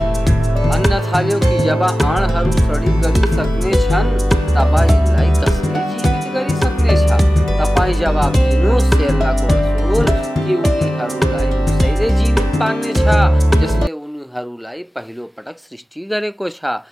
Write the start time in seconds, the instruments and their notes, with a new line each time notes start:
Already playing: sub bass E1, steel-string acoustic guitar A2 A3 A4, harmonium C3 E3 A3 E4, felt piano E5
0.00 steel-string acoustic guitar C4
0.15 cabasa
0.27 steel-string acoustic guitar A2, kick, low conga, cabasa
0.44 cabasa
0.55 steel-string acoustic guitar A4, felt piano D5
0.64 low conga
0.72 cabasa
0.84 sub bass E1, steel-string acoustic guitar A3, kick, cross-stick, cabasa
1.14 steel-string acoustic guitar E4, low conga, cabasa
1.30 cabasa
1.41 steel-string acoustic guitar A2 A4, felt piano C5, kick, cabasa
1.59 low conga, cabasa
1.88 cabasa
2.00 steel-string acoustic guitar A3, kick, cross-stick, low conga, cabasa
2.16 sub bass E1, cabasa
2.29 steel-string acoustic guitar C4
2.45 low conga
2.52 cabasa
2.57 steel-string acoustic guitar A2, kick, cabasa
2.74 cabasa
2.86 sub bass A1, steel-string acoustic guitar A4, low conga
3.03 cabasa
3.15 steel-string acoustic guitar A3, kick, cabasa
3.23 cross-stick
3.32 low conga, cabasa
3.44 sub bass E1, steel-string acoustic guitar E4
3.61 cabasa
3.72 sub bass G1, harmonium D3 G3 B3 F#4, steel-string acoustic guitar G3 B4, felt piano B4, kick, cabasa
3.90 low conga, cabasa
4.19 cabasa
4.31 steel-string acoustic guitar D4, kick, cross-stick, low conga, cabasa
4.48 sub bass D2, cross-stick, cabasa
4.59 steel-string acoustic guitar D4, felt piano D5
4.77 low conga, cabasa
4.88 steel-string acoustic guitar G3, felt piano E5, kick, cabasa
5.06 cabasa
5.18 steel-string acoustic guitar B4, low conga
5.35 cabasa
5.46 sub bass D1, steel-string acoustic guitar D4, kick, cross-stick, cabasa
5.63 low conga, cabasa
5.75 steel-string acoustic guitar F#4, felt piano F#5
5.99 cabasa
6.04 steel-string acoustic guitar G3 B4, felt piano F#5, kick, low conga, cabasa
6.21 cabasa
6.49 low conga, cabasa
6.61 steel-string acoustic guitar D4, kick, cross-stick, cabasa
6.78 sub bass D2, cabasa
6.89 steel-string acoustic guitar D4, felt piano D5, low conga
7.08 cabasa
7.19 steel-string acoustic guitar G3, kick, cabasa
7.36 low conga, cabasa
7.48 sub bass G1, steel-string acoustic guitar B4
7.65 cabasa
7.76 steel-string acoustic guitar D4, kick, cross-stick, low conga, cabasa
7.93 cabasa
8.06 sub bass G1, steel-string acoustic guitar F#4
8.22 low conga, cabasa
8.33 sub bass C2, harmonium G3 C4 G4, steel-string acoustic guitar C4 C5, felt piano C5, kick, cabasa
8.51 cabasa
8.80 cabasa
8.92 steel-string acoustic guitar D4, kick, cross-stick, cabasa
9.08 sub bass G1, cross-stick, low conga, cabasa
9.20 steel-string acoustic guitar D4, felt piano E5
9.38 cabasa
9.49 steel-string acoustic guitar C4, felt piano D5, kick, low conga, cabasa
9.78 steel-string acoustic guitar C5
9.94 low conga, cabasa
9.98 low conga
10.01 low conga
10.04 sub bass G1, steel-string acoustic guitar D4, kick, cross-stick, low conga, cabasa
10.08 felt piano E5
10.23 cabasa
10.36 steel-string acoustic guitar G4, low conga
10.64 steel-string acoustic guitar C4 C5, felt piano D5, kick, cabasa
10.81 low conga, cabasa
11.10 cabasa
11.22 steel-string acoustic guitar D4, felt piano C5, kick, cross-stick, low conga, cabasa
11.38 sub bass G1, cross-stick, cabasa
11.51 steel-string acoustic guitar D4
11.67 low conga, cabasa
11.80 steel-string acoustic guitar C4, kick, cabasa
11.96 cabasa
12.08 sub bass C2, steel-string acoustic guitar C5
12.25 cabasa
12.37 sub bass G1, steel-string acoustic guitar D4, cross-stick, cabasa
12.53 low conga, cabasa
12.66 steel-string acoustic guitar G4
12.83 cabasa
12.95 sub bass D2, steel-string acoustic guitar D3 A4, harmonium D3 F#3 A3 E4, felt piano C5, kick, cabasa
13.12 low conga, cabasa
13.40 cabasa
13.52 steel-string acoustic guitar A3, kick, cross-stick, low conga, cabasa
13.69 sub bass A1, cross-stick, cabasa
13.81 steel-string acoustic guitar D4, felt piano D5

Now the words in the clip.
भन्न थाल्यो कि जब हाडहरू सडी गलिसक्ने छन् तब यिनलाई कसले जीवित गरिसक्नेछ तपाईँ जवाब दिनुहोस् सेल्लाको रसुल, कि उनीहरूलाई उसैले जीवित पार्नेछ जसले उनीहरूलाई पहिलो पटक सृष्टि गरेको छ,